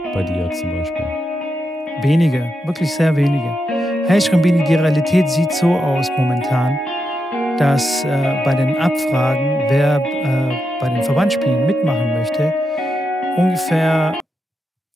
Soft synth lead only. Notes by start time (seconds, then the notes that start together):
0.05 D#5
3.71 C#5
4.60 D#5
4.67 C#5
4.75 D#5
5.52 F#5
6.43 G#5
7.34 F#5
8.24 D#5
9.15 C#5
10.98 C#5
11.88 D#5
12.79 F#5
13.69 G#5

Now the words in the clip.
Bei dir zum Beispiel? Wenige, wirklich sehr wenige. Hey Schrambini, die Realität sieht so aus momentan, dass äh, bei den Abfragen, wer äh, bei den Verbandsspielen mitmachen möchte, ungefähr